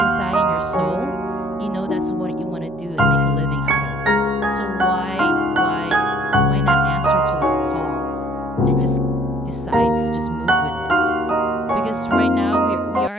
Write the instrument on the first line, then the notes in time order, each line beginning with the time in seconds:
grand piano
Already playing: D#2 F5 F#5 C6 C#6 F6 F#6
0.33 D#5 A#5 D#6
0.73 F#3 C#5 G#5 C#6
1.88 D#4 F#4
2.98 C#2 F5 C6 F6
3.68 C#6 G#6 C#7
4.06 G#3 A#5 F6 A#6
4.42 G#5 D#6 G#6
4.80 F#5 C#6 F#6
5.19 D#4 F4 F5 C6 F6
5.56 F#5 C#6 F#6
5.91 G#5 D#6 G#6
6.33 C#2 F#5 C#6 F#6
6.67 F5 C6 F6
7.04 D#5 A#5 D#6
7.42 D#4 F#4 C#5 G#5 C#6
8.57 C#2 A#3 C4 F4 F#4
9.72 D#2 A#4 F5 A#5
10.48 F#5 C#6 F#6
10.90 D#4 F#4 F5 C6 F6
11.29 D#5 A#5 D#6
11.69 C#5 G#5 C#6
12.11 F2 A#3 C4 D#4 F4 F5 C6 F6
12.52 D#5 A#5 D#6
12.95 C5 F#5 C6